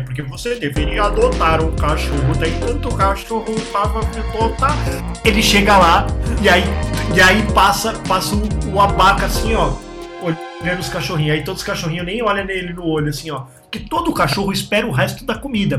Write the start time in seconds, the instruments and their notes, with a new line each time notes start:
0.76 detuned saw bass F1, tine electric piano D#4 G4 G#4 C5, string section F4, kick, closed hi-hat
1.04 closed hi-hat
1.09 string section C5
1.21 detuned saw bass A#1, cross-stick, closed hi-hat
1.32 snare, closed hi-hat
1.50 fingered electric bass F1
1.60 kick, closed hi-hat
1.78 kick, closed hi-hat
1.88 detuned saw bass C2, closed hi-hat
2.06 cross-stick
2.17 closed hi-hat
2.33 fingered electric bass F1, closed hi-hat
2.45 snare, closed hi-hat
2.62 tine electric piano D#4 G4 G#4 C5, cross-stick, closed hi-hat
2.67 closed hi-hat
2.90 fingered electric bass G#1, closed hi-hat
3.00 tine electric piano C#4 F4 G#4 C5, string section A#4, kick, closed hi-hat
3.15 string section F5
3.26 string section C#6, closed hi-hat
3.47 cross-stick, closed hi-hat
3.53 snare, closed hi-hat
3.57 closed hi-hat
3.63 closed hi-hat
3.66 closed hi-hat
3.85 kick, closed hi-hat
4.02 detuned saw bass A#1, kick, closed hi-hat
4.13 closed hi-hat
4.41 tine electric piano C#4 F4 G#4 C5, kick, closed hi-hat
4.58 detuned saw bass A#1, closed hi-hat
4.69 snare, closed hi-hat
4.86 tine electric piano C#4 F4 G#4 C5, kick, closed hi-hat
4.92 closed hi-hat
5.15 closed hi-hat
5.25 detuned saw bass G#1, analog synth pad C3 G#3 A#3 G4, string section G#3, tine electric piano D#4 G4 A#4 C5, kick, closed hi-hat
5.53 closed hi-hat
5.70 detuned saw bass C2, cross-stick, closed hi-hat
5.78 string section D#5, snare, closed hi-hat
5.98 fingered electric bass G#1
6.09 kick, closed hi-hat
6.26 string section A#5 C6, kick, closed hi-hat
6.37 detuned saw bass D#2, closed hi-hat
6.55 cross-stick
6.65 closed hi-hat
6.83 fingered electric bass G#1, closed hi-hat
6.94 snare, closed hi-hat
7.11 tine electric piano D#4 G4 A#4 C5, cross-stick, closed hi-hat
7.16 closed hi-hat
7.39 fingered electric bass C2, closed hi-hat
7.48 analog synth pad C#3 G3 D#4, string section D#4, tine electric piano F4 G4 A#4 C#5, kick, closed hi-hat
7.78 closed hi-hat
7.95 cross-stick, closed hi-hat
8.05 snare, closed hi-hat
8.25 string section A#4
8.33 kick, closed hi-hat
8.51 fingered electric bass D#2, string section F5 G5, kick, closed hi-hat
8.61 closed hi-hat
8.89 detuned saw bass G1, tine electric piano F4 G4 A#4 F5, kick, closed hi-hat
9.07 cross-stick, closed hi-hat
9.18 snare, closed hi-hat
9.35 tine electric piano F4 G4 A#4 C5, kick, closed hi-hat
9.41 closed hi-hat
9.43 detuned saw bass F1, analog synth pad C3 F3 G#3 D#4, tine electric piano D#4 G4 G#4 C5, string section F4, kick, closed hi-hat, crash
9.55 string section C5
9.92 string section G5
10.00 string section G#5